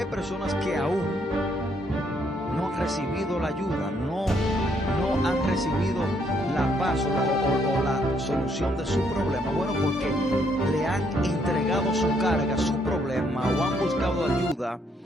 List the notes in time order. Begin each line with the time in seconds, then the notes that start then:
Already playing: G3 D4 G4 A#4
0.16 G1 G2 G3
0.45 G1 G2 D4
0.73 G1 G2 A#3
1.01 G1 G2 G3
1.31 G1 G2 D4
1.60 G1 G2 A#3
1.89 D2 D3 F3 D4 F4 A4
2.19 D2 A3
2.48 D2 F3
2.78 D2 D4
3.07 D2
3.12 A3
3.38 D2 F3
3.68 D2 D4
3.98 D2 A3
4.27 G1 G2 G3 A3 D4 A4 A5, concert bass drum, crash
4.56 G1 G2 G3 D4
4.66 G3 G4 G5
4.84 G1 G2 G3 D4
5.04 C4 C5 C6
5.13 G1 G2 G3 D4
5.42 G1 G2 G3 A#3 D4 A#4 A#5
5.71 G1 G2 G3 D4
5.99 G1 G2 G3 A3 D4 A4 A5
6.20 G3 G4 G5
6.28 G1 G2 G3 D4
6.40 F3 F4 F5
6.56 C2 C3 G3 E4 G4 G5
6.86 C2 C3 G3 E4
7.16 C2 C3 G3 E4
7.44 C2 C3 G3 E4
7.73 C2 C3 G3 E4
8.02 C2 C3 G3 E4
8.31 C2 C3 G3 E4
8.59 C2 C3 G3 E4
8.87 G1 G2 G3 A#3 D4 A#4 A#5
9.18 G1 G2 G3 D4
9.26 A3 A4 A5
9.45 G1 G2 G3 D4
9.64 D4 D5 D6
9.74 G1 G2 G3 D4
10.01 G1 G2 G3 C4 D4 C5 C6
10.31 G1 G2 G3 D4
10.58 G1 G2 G3 A#3 D4 A#4 A#5
10.77 A3 A4 A5
10.87 G1 G2 G3 D4
10.96 G4 G5
11.02 G3
11.14 D2 D3 F3 D4 A4 A5
11.20 A3
11.44 D2 F3 D4
11.73 D2 F3 D4
12.01 D2 F3 D4
12.29 D2 F3 D4
12.57 D2 F3 D4
12.86 D2 F3 D4
13.15 D2 F3 D4
13.42 C2 G3 D4 E4 D5 D6
13.71 C2 G3 E4
13.80 C4 C5 C6
13.99 C2 G3 E4
14.18 F4 F5 F6
14.26 C2 G3 E4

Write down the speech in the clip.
hay personas que aún no han recibido la ayuda, no, no han recibido la paz o, o, la solución de su problema. Bueno, porque le han entregado su carga, su problema o han buscado ayuda